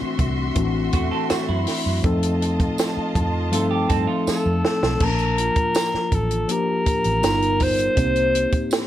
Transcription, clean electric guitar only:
0.93 1.11 A3 medium
0.93 1.11 F#4 medium
1.11 1.30 C4 medium
1.11 1.29 A4 medium
1.30 1.48 A3 medium
1.30 1.48 F#4 medium
1.49 2.02 E4 medium
3.52 3.70 A3 medium
3.52 3.70 F4 medium
3.71 3.89 G4 medium
3.89 4.07 C4 medium
3.89 4.07 A4 medium
4.07 4.97 A3 medium
4.07 4.96 F4 medium

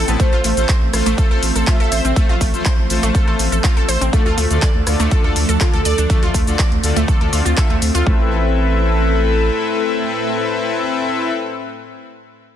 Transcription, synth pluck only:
0.08 0.13 B3 medium
0.20 0.28 A3 loud
0.33 0.40 F4 loud
0.44 0.50 A3 medium
0.69 0.74 C5 medium
1.06 1.14 A3 loud
1.18 1.27 A4 loud
1.31 1.39 A4 medium
1.56 1.67 A4 medium
1.67 1.76 F4 loud
1.80 1.85 A4 loud
1.92 2.04 C5 loud
2.05 2.09 C4 medium
2.16 2.25 A3 loud
2.29 2.37 F4 loud
2.41 2.46 A3 medium
2.66 2.71 C5 medium
3.03 3.11 A3 loud
3.15 3.23 A4 loud
3.28 3.35 A4 medium
3.52 3.63 A4 medium
3.64 3.73 F4 loud
3.77 3.81 A4 loud
3.88 4.01 C5 loud
4.01 4.06 C4 medium
4.13 4.22 A3 loud
4.26 4.34 F4 loud
4.38 4.43 A3 medium
4.62 4.67 D5 medium
5.00 5.08 A3 loud
5.11 5.20 A4 loud
5.24 5.32 A4 medium
5.49 5.60 A4 medium
5.61 5.69 F4 loud
5.74 5.78 A4 loud
5.85 5.97 D5 loud
5.98 6.03 D4 medium
6.10 6.18 A3 loud
6.23 6.31 F4 loud
6.34 6.40 A3 medium
6.59 6.64 D5 medium
6.96 7.04 A3 loud
7.08 7.17 A4 loud
7.21 7.29 A4 medium
7.33 7.44 F4 medium
7.45 7.53 F4 medium
7.57 7.66 A4 loud
7.70 7.78 A3 medium
7.95 8.06 F4 loud
8.06 8.29 A3 loud

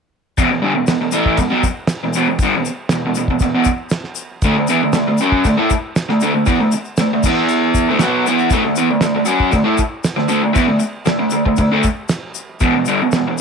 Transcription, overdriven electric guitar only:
0.38 0.50 E2 loud
0.38 0.50 B2 loud
0.51 0.62 E2 medium
0.51 0.63 B2 medium
0.62 0.74 G2 loud
0.62 0.75 D3 loud
0.75 0.87 E2 medium
0.75 0.88 B2 medium
0.89 1.00 E2 medium
0.89 1.00 B2 medium
1.01 1.14 E2 medium
1.01 1.12 B2 medium
1.12 1.38 A2 medium
1.12 1.38 E3 loud
1.12 1.38 A3 loud
1.38 1.51 E2 medium
1.38 1.50 B2 medium
1.51 1.63 B2 loud
1.51 1.64 F#3 loud
1.64 muted overdriven electric guitar stroke medium
2.03 2.14 E2 medium
2.03 2.15 B2 medium
2.15 2.27 E2 medium
2.15 2.28 B2 loud
2.28 2.41 E2 medium
2.28 2.41 B2 medium
2.43 2.53 G2 loud
2.43 2.54 D3 loud
2.56 2.67 E2 medium
2.56 2.68 B2 medium
2.68 muted overdriven electric guitar stroke medium
2.92 3.04 E2 medium
2.92 3.04 B2 medium
3.06 3.17 E2 medium
3.06 3.16 B2 medium
3.17 3.29 E2 medium
3.17 3.29 B2 medium
3.30 3.41 E2 medium
3.30 3.41 B2 medium
3.42 3.53 E2 medium
3.42 3.54 B2 medium
3.55 3.66 E2 medium
3.55 3.67 B2 loud
4.44 4.56 D3 loud
4.44 4.56 A3 loud
4.57 4.69 D3 medium
4.57 4.69 A3 medium
4.69 4.81 E3 loud
4.69 4.81 B3 loud
4.82 4.93 D3 medium
4.82 4.94 A3 medium
4.94 5.06 D3 medium
4.94 5.06 A3 medium
5.07 5.20 D3 medium
5.07 5.20 A3 medium
5.21 5.45 F#3 medium
5.21 5.45 C#4 medium
5.21 5.46 F#4 medium
5.46 5.58 D3 medium
5.46 5.56 A3 medium
5.58 5.70 A3 loud
5.58 5.70 E4 loud
5.72 muted overdriven electric guitar stroke medium
6.09 6.21 D3 medium
6.09 6.22 A3 medium
6.23 6.33 D3 loud
6.23 6.33 A3 loud
6.34 6.46 D3 medium
6.34 6.47 A3 medium
6.46 6.59 E3 loud
6.46 6.59 B3 loud
6.60 6.73 D3 medium
6.60 6.73 A3 medium
6.74 muted overdriven electric guitar stroke medium
7.00 7.12 D3 medium
7.00 7.12 A3 medium
7.13 7.25 D3 medium
7.13 7.25 A3 medium
7.26 7.88 E3 medium
7.26 7.88 B3 loud
7.26 7.89 E4 loud
7.89 8.00 D3 medium
7.89 8.01 A3 loud
8.01 8.26 B2 medium
8.01 8.26 F#3 loud
8.01 8.27 B3 loud
8.27 8.51 E3 medium
8.27 8.52 B3 medium
8.27 8.52 E4 loud
8.52 8.62 D3 medium
8.52 8.63 A3 loud
8.63 8.77 D3 medium
8.63 8.77 A3 medium
8.78 8.89 E3 medium
8.78 8.90 B3 loud
8.90 9.01 D3 medium
8.90 9.01 A3 medium
9.02 9.14 D3 medium
9.02 9.15 A3 medium
9.15 9.25 D3 medium
9.15 9.27 A3 medium
9.25 9.51 F#3 loud
9.25 9.52 C#4 loud
9.25 9.53 F#4 loud
9.52 9.66 D3 medium
9.52 9.63 A3 medium
9.64 9.78 A3 medium
9.64 9.78 E4 loud
9.77 muted overdriven electric guitar stroke medium
10.17 10.27 D3 medium
10.17 10.28 A3 medium
10.29 10.42 D3 loud
10.29 10.42 A3 loud
10.43 10.53 D3 medium
10.43 10.55 A3 medium
10.53 10.67 E3 loud
10.53 10.67 B3 loud
10.68 10.78 D3 medium
10.68 10.81 A3 medium
10.80 muted overdriven electric guitar stroke medium
11.06 11.18 D3 medium
11.06 11.18 A3 medium
11.19 11.31 D3 medium
11.19 11.32 A3 medium
11.32 11.45 D3 medium
11.32 11.44 A3 medium
11.45 11.57 D3 medium
11.45 11.58 A3 medium
11.58 11.70 D3 medium
11.58 11.71 A3 medium
11.72 11.84 D3 medium
11.72 11.84 A3 loud
12.61 12.73 E2 loud
12.61 12.74 B2 loud
12.76 12.87 E2 medium
12.76 12.88 B2 medium
12.88 13.00 G2 loud
12.88 13.00 D3 loud
13.02 13.14 E2 medium
13.02 13.14 B2 medium
13.16 13.26 E2 medium
13.16 13.27 B2 medium
13.27 13.39 E2 medium
13.27 13.39 B2 medium

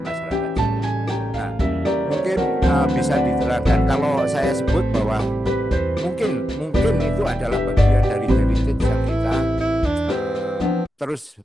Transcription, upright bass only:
0.56 1.55 A1 loud
1.59 1.83 E2 medium
2.62 3.61 D2 loud
3.65 3.89 A1 medium
4.68 5.67 A1 loud
5.71 5.95 E2 medium
6.74 7.73 E1 loud
7.77 8.01 G1 loud
8.28 8.76 A1 loud
8.80 9.79 A1 loud
9.83 10.07 E2 medium

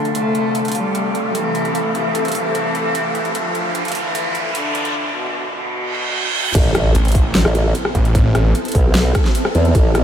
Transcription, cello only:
0.15 0.67 A3 loud
0.75 1.27 G3 loud
1.35 1.87 E3 medium
1.95 2.24 E3 medium
2.35 3.27 E3 loud
3.35 3.87 F3 loud
3.95 4.47 E3 medium
4.55 5.07 D3 loud
5.15 5.44 B2 medium
5.55 6.47 B2 loud

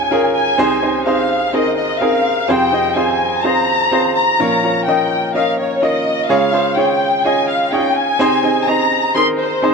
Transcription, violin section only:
0.00 0.33 G#5 medium
0.34 1.02 G#5 medium
1.06 1.53 F5 medium
1.54 1.76 D#5 medium
1.77 1.99 D#5 medium
2.01 2.49 F5 medium
2.49 2.96 G5 medium
2.96 3.44 G#5 medium
3.43 4.14 A#5 medium
4.15 4.83 A#5 medium
4.87 5.34 G5 medium
5.35 5.57 F5 medium
5.59 5.81 C#5 medium
5.83 6.30 D#5 medium
6.30 6.78 F5 medium
6.78 7.25 G5 medium
7.25 7.49 G#5 loud
7.49 7.71 F5 medium
7.72 7.96 G5 medium
7.96 8.68 G#5 loud
8.68 9.15 A#5 medium
9.15 9.26 C6 loud
9.39 9.73 C5 medium

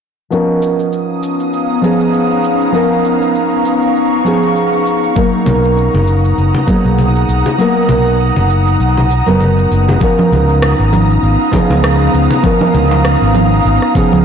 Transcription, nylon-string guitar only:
0.30 1.79 F3 medium
0.30 1.80 B3 medium
0.30 1.80 C#4 medium
0.30 1.81 D#4 medium
0.30 1.81 A#4 medium
1.82 2.70 F3 medium
1.82 2.71 B3 medium
1.82 2.71 C#4 medium
1.82 2.71 D#4 medium
1.82 2.72 G#4 medium
2.72 4.21 F3 medium
2.72 4.22 B3 medium
2.72 4.22 C#4 medium
2.72 4.22 D#4 medium
2.72 4.23 A#4 medium
4.24 5.13 F3 medium
4.24 5.13 B3 medium
4.24 5.13 C#4 medium
4.24 5.14 D#4 medium
4.24 5.14 G#4 medium
5.15 6.64 F#3 medium
5.15 6.65 A#3 medium
5.15 6.65 B3 medium
5.15 6.65 D#4 medium
5.15 6.66 A#4 medium
6.67 7.55 F#3 medium
6.67 7.55 A#3 medium
6.67 7.56 B3 medium
6.67 7.56 D#4 medium
6.67 7.57 G#4 medium
7.58 9.07 F#3 medium
7.58 9.07 A#3 medium
7.58 9.07 B3 medium
7.58 9.08 D#4 medium
7.58 9.08 A#4 medium
9.26 9.98 F#3 medium
9.26 9.98 B3 medium
9.26 9.99 D#4 medium
9.26 9.98 A#4 medium
9.26 9.99 B4 medium
10.00 11.49 F3 medium
10.00 11.49 B3 medium
10.00 11.50 C#4 medium
10.00 11.50 D#4 medium
10.00 11.51 A#4 medium
11.51 12.40 F3 medium
11.51 12.40 B3 medium
11.51 12.41 C#4 medium
11.51 12.41 D#4 medium
11.51 12.41 G#4 medium
12.43 13.92 F3 medium
12.43 13.92 B3 medium
12.43 13.92 C#4 medium
12.43 13.93 D#4 medium
12.43 13.93 A#4 medium
13.95 14.24 F3 medium
13.95 14.24 B3 medium
13.95 14.24 C#4 medium
13.95 14.24 D#4 medium
13.95 14.24 G#4 medium

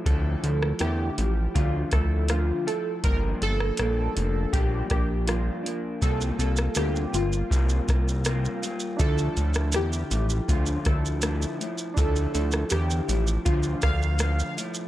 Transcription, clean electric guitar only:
0.05 0.43 D3 medium
0.05 0.43 F3 medium
0.05 0.43 A3 medium
0.05 0.41 E4 medium
0.42 0.81 F3 soft
0.42 0.81 A3 soft
0.42 0.80 E4 soft
0.80 1.18 D3 medium
0.80 1.17 A3 medium
0.80 1.16 E4 medium
1.17 1.54 F3 soft
1.17 1.55 A3 soft
1.17 1.55 E4 soft
1.54 1.92 D3 medium
1.54 1.93 F3 medium
1.54 1.92 A3 medium
1.92 2.29 F3 soft
1.92 2.30 A3 soft
1.92 2.29 E4 medium
2.29 2.66 D3 medium
2.29 2.67 F3 medium
2.29 2.66 A3 medium
2.66 3.03 F3 soft
2.66 3.04 A3 soft
2.66 3.04 E4 medium
3.03 3.41 G2 medium
3.03 3.41 F3 medium
3.03 3.41 A#3 medium
3.03 3.40 D4 medium
3.41 3.78 F3 soft
3.41 3.79 A#3 medium
3.41 3.78 D4 soft
3.79 4.16 G2 soft
3.79 4.16 F3 medium
3.79 4.16 A#3 medium
3.79 4.14 D4 medium
4.15 4.52 F3 soft
4.15 4.53 A#3 soft
4.15 4.53 D4 soft
4.52 4.90 G2 medium
4.52 4.90 F3 medium
4.52 4.90 A#3 medium
4.52 4.88 D4 medium
4.89 5.27 F3 soft
4.89 5.28 A#3 medium
4.89 5.27 D4 medium
5.27 5.64 G2 medium
5.27 5.65 F3 medium
5.27 5.64 A#3 medium
5.27 5.62 D4 medium
5.63 6.02 F3 soft
5.63 6.01 A#3 soft
5.63 6.01 D4 soft
6.01 6.39 C3 medium
6.01 6.39 G3 medium
6.01 6.38 A#3 medium
6.01 6.37 F4 medium
6.38 6.75 G3 soft
6.38 6.76 A#3 soft
6.38 6.76 F4 soft
6.75 7.13 C3 medium
6.75 7.13 G3 medium
6.75 7.12 A#3 medium
6.75 7.11 F4 medium
7.12 7.49 G3 soft
7.12 7.50 A#3 soft
7.12 7.50 F4 medium
7.50 7.88 C3 medium
7.50 7.88 G3 medium
7.50 7.87 A#3 medium
7.50 7.86 F4 medium
7.87 8.25 G3 soft
7.87 8.26 A#3 soft
7.87 8.25 F4 medium
8.25 8.62 C3 medium
8.25 8.63 G3 medium
8.25 8.62 A#3 medium
8.25 8.61 F4 medium
8.62 9.00 G3 soft
8.62 9.00 A#3 medium
8.62 9.00 F4 medium
8.99 9.37 D3 medium
8.99 9.37 F3 medium
8.99 9.37 A3 medium
8.99 9.36 E4 medium
9.37 9.75 F3 soft
9.37 9.75 A3 medium
9.37 9.74 E4 medium
9.74 10.11 D3 medium
9.74 10.11 A3 medium
9.74 10.10 E4 medium
10.11 10.47 F3 soft
10.11 10.48 A3 soft
10.11 10.48 E4 medium
10.48 10.86 D3 medium
10.48 10.86 F3 medium
10.48 10.85 A3 medium
10.85 11.22 F3 soft
10.85 11.23 A3 medium
10.85 11.23 E4 medium
11.22 11.60 D3 medium
11.22 11.60 F3 medium
11.22 11.60 A3 medium
11.22 11.58 E4 medium
11.59 11.96 F3 soft
11.59 11.97 A3 soft
11.59 11.97 E4 medium
11.97 12.34 D3 medium
11.97 12.35 F3 medium
11.97 12.34 A3 medium
11.97 12.33 E4 medium
12.34 12.73 F3 soft
12.34 12.71 A3 soft
12.34 12.71 E4 medium
12.71 13.08 D3 medium
12.71 13.08 A3 medium
12.71 13.06 E4 medium
13.08 13.45 F3 soft
13.08 13.46 A3 medium
13.08 13.45 E4 medium
13.46 13.83 D3 medium
13.46 13.83 F3 medium
13.46 13.83 A3 medium
13.84 14.19 F3 soft
13.84 14.20 A3 soft
14.19 14.57 D3 medium
14.19 14.58 F3 medium
14.19 14.57 A3 medium
14.57 14.88 F3 soft
14.57 14.88 A3 soft
14.57 14.88 E4 medium

